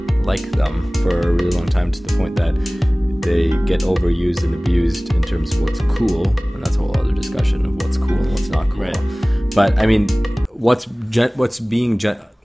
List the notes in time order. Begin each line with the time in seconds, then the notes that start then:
0.08 A#1 A#3 D4 F4 A#4, kick
0.37 closed hi-hat
0.53 A#1 A#3 D4 F4 A#4, kick
0.66 cross-stick
0.94 G1 A#3 D4 F4 A#4, closed hi-hat
1.11 cross-stick
1.23 G#1 G#3 C4 D#4 G#4, kick
1.39 cross-stick
1.52 closed hi-hat
1.68 A#1, kick
2.08 G#1 G#3 C4 D#4 G#4, closed hi-hat
2.37 C2 G3 C4 D#4 G4, kick
2.66 closed hi-hat
2.82 A#1 G3 C4 D#4 G4, kick
3.23 C2 G3 C4 D#4 G4, cross-stick, closed hi-hat
3.51 F1 G#3 C4 F4 G4
3.80 closed hi-hat
3.96 F1, kick, cross-stick
4.37 C2 G#3 C4 F4 G4, cross-stick, closed hi-hat
4.65 A#1 A#3 D4 F4 A#4, kick
4.95 closed hi-hat
5.10 A#1 A#3 D4 F4 A#4, kick
5.23 cross-stick
5.51 G1 A#3 D4 F4 A#4, closed hi-hat
5.68 cross-stick
5.80 G#1 G#3 C4 D#4 G#4, kick
5.96 cross-stick
6.08 closed hi-hat
6.25 A#1, kick
6.37 cross-stick
6.66 G#1 G#3 C4 D#4 G#4, kick, closed hi-hat
6.94 C2 G3 C4 D#4 G4, kick
7.23 closed hi-hat
7.39 A#1 G3 C4 D#4 G4, kick
7.80 C2 G3 C4 D#4 G4, cross-stick, closed hi-hat
8.08 F1 G#3 C4 F4 G4
8.37 closed hi-hat
8.53 F1, kick, cross-stick
8.94 C2 G#3 C4 F4 G4, cross-stick, closed hi-hat
9.23 A#1 A#3 D4 F4 A#4, kick
9.52 closed hi-hat
9.67 A#1 A#3 D4 F4 A#4, kick
9.80 cross-stick
10.09 G1 A#3 D4 F4 A#4, closed hi-hat
10.25 cross-stick
10.37 G#1 G#3 C4 D#4 G#4, kick